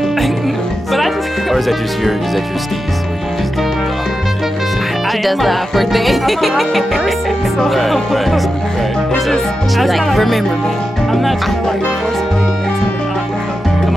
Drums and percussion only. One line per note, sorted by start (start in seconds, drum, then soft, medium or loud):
0.03 high bongo medium
0.03 high conga medium
0.03 short guiro medium
0.19 high bongo soft
0.19 high conga soft
0.19 low conga medium
0.19 high timbale medium
0.19 short guiro medium
0.19 claves medium
0.36 high bongo medium
0.36 high conga soft
0.36 low conga medium
0.36 long guiro medium
0.53 high conga soft
0.53 low timbale loud
0.70 high bongo medium
0.70 low bongo medium
0.70 high conga medium
0.70 short guiro medium
0.70 claves medium
0.86 high bongo soft
0.86 high conga medium
0.86 low timbale medium
0.86 short guiro medium
1.03 high bongo medium
1.03 high conga soft
1.03 high timbale medium
1.03 long guiro medium
1.21 high conga soft
1.36 high bongo medium
1.36 high conga medium
1.36 high timbale medium
1.36 short guiro medium
1.36 claves medium
1.53 high bongo soft
1.53 high conga soft
1.53 high timbale medium
1.53 short guiro medium
1.71 high bongo medium
1.71 high conga soft
1.71 long guiro medium
1.87 high bongo soft
1.87 high conga soft
1.87 high timbale medium
1.87 claves medium
2.04 high bongo medium
2.04 low bongo medium
2.04 high conga medium
2.04 low timbale medium
2.04 short guiro medium
2.21 high bongo soft
2.21 high conga soft
2.21 high timbale medium
2.21 short guiro medium
2.37 high bongo medium
2.37 high timbale medium
2.37 long guiro medium
2.37 claves medium
2.54 high conga soft
2.71 high bongo medium
2.71 high conga medium
2.71 high timbale medium
2.71 short guiro medium
2.88 high bongo soft
2.88 high conga soft
2.88 low conga medium
2.88 high timbale medium
2.88 short guiro medium
2.88 claves medium
3.04 high bongo medium
3.04 high conga soft
3.04 long guiro medium
3.22 high conga soft
3.22 high timbale medium
3.38 high bongo medium
3.38 low bongo medium
3.38 high conga medium
3.38 high timbale medium
3.38 low timbale medium
3.38 short guiro medium
3.38 claves medium
3.55 high bongo soft
3.55 high conga medium
3.55 short guiro medium
3.72 high bongo medium
3.72 high timbale medium
3.72 long guiro medium
3.90 high conga soft
4.05 high bongo medium
4.05 high conga medium
4.05 high timbale medium
4.05 short guiro medium
4.05 claves medium
4.23 high bongo soft
4.23 high conga soft
4.23 high timbale medium
4.23 short guiro medium
4.39 high bongo medium
4.39 high conga soft
4.39 long guiro medium
4.56 high bongo soft
4.56 high conga soft
4.56 high timbale medium
4.56 claves medium
4.73 high bongo medium
4.73 low bongo medium
4.73 high conga medium
4.73 short guiro medium
4.90 high bongo soft
4.90 high conga soft
4.90 high timbale medium
4.90 short guiro medium
5.40 low bongo medium
5.40 high conga loud
5.40 high timbale medium
5.40 long guiro medium
5.40 claves loud
5.74 low bongo loud
5.74 high conga loud
5.74 high timbale loud
5.74 claves loud
5.90 low bongo medium
5.90 high conga medium
5.90 high timbale loud
5.90 long guiro medium
5.90 claves medium
6.07 low bongo medium
6.07 high conga loud
6.07 high timbale loud
6.07 long guiro loud
6.07 claves loud
6.41 cowbell loud
6.41 high conga soft
6.41 long guiro medium
6.58 cowbell medium
6.58 high conga soft
6.58 low agogo medium
6.74 cowbell medium
6.74 high conga medium
6.74 low timbale medium
6.74 low agogo loud
6.74 short guiro medium
6.74 claves medium
6.91 cowbell medium
6.91 high conga soft
6.91 low agogo medium
6.91 short guiro medium
7.08 cowbell loud
7.08 high conga soft
7.08 long guiro medium
7.24 high conga soft
7.24 low agogo loud
7.24 claves medium
7.42 cowbell medium
7.42 high conga medium
7.42 low timbale medium
7.42 low agogo medium
7.42 short guiro medium
7.59 high conga medium
7.59 short guiro medium
7.75 cowbell loud
7.75 high conga soft
7.75 low agogo loud
7.75 long guiro medium
7.75 claves medium
7.92 low agogo medium
8.09 cowbell medium
8.09 high conga medium
8.09 low timbale medium
8.09 low agogo medium
8.09 short guiro medium
8.26 high conga medium
8.26 low conga medium
8.26 low agogo loud
8.26 short guiro medium
8.26 claves medium
8.43 cowbell loud
8.43 high conga soft
8.43 low conga medium
8.43 long guiro medium
8.60 high conga soft
8.60 low agogo medium
8.77 cowbell medium
8.77 high conga medium
8.77 low timbale medium
8.77 low agogo loud
8.77 short guiro medium
8.77 claves medium
8.94 cowbell medium
8.94 high conga medium
8.94 short guiro medium
9.11 cowbell loud
9.11 high conga soft
9.11 long guiro medium
9.27 cowbell medium
9.27 high conga soft
9.27 low agogo medium
9.44 cowbell medium
9.44 high conga loud
9.44 low timbale medium
9.44 low agogo loud
9.44 short guiro medium
9.44 claves medium
9.61 cowbell medium
9.61 low agogo medium
9.61 short guiro medium
9.78 cowbell loud
9.78 high conga soft
9.78 long guiro medium
9.95 high conga soft
9.95 low agogo loud
9.95 claves medium
10.11 cowbell medium
10.11 high conga medium
10.11 low timbale medium
10.11 low agogo medium
10.11 short guiro medium
10.29 short guiro medium
10.45 cowbell loud
10.45 high conga soft
10.45 low agogo loud
10.45 long guiro medium
10.45 claves medium
10.62 high conga soft
10.62 low agogo medium
10.79 cowbell medium
10.79 high conga medium
10.79 low timbale medium
10.79 low agogo medium
10.79 short guiro medium
10.96 high conga loud
10.96 low conga medium
10.96 low agogo loud
10.96 short guiro medium
10.96 claves medium
11.13 cowbell loud
11.13 high conga soft
11.13 long guiro medium
11.30 high conga soft
11.30 low agogo medium
11.46 cowbell medium
11.46 high conga medium
11.46 low timbale medium
11.46 low agogo loud
11.46 short guiro medium
11.46 claves medium
11.63 cowbell medium
11.63 high conga medium
11.63 short guiro medium
11.80 cowbell loud
11.80 high conga soft
11.80 long guiro medium
11.97 cowbell medium
11.97 high conga soft
11.97 low agogo medium
12.14 cowbell medium
12.14 high conga medium
12.14 low timbale medium
12.14 low agogo loud
12.14 short guiro medium
12.14 claves medium
12.31 cowbell medium
12.31 low agogo medium
12.31 short guiro medium
12.48 cowbell loud
12.48 high conga soft
12.48 long guiro medium
12.64 high conga soft
12.64 low agogo loud
12.64 claves medium
12.81 cowbell medium
12.81 high conga medium
12.81 low timbale medium
12.81 low agogo medium
12.81 short guiro medium
12.99 short guiro medium
13.14 cowbell loud
13.14 high conga soft
13.14 low agogo loud
13.14 long guiro medium
13.14 claves medium
13.31 high conga soft
13.31 low agogo medium
13.49 cowbell medium
13.49 high conga medium
13.49 low timbale medium
13.49 low agogo medium
13.49 short guiro medium
13.65 high conga loud
13.65 low conga medium
13.65 low agogo loud
13.65 short guiro medium
13.65 claves medium
13.83 cowbell loud
13.83 long guiro medium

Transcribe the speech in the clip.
them. You know what I'm But I just- or is that just your is that your steez where you just do the awkward thing or say the I He am does the awkward thing. I'm an awkward person, so right right right. for it's sure. just. She's like, like remember me. I'm not trying to like forcibly make something awkward come come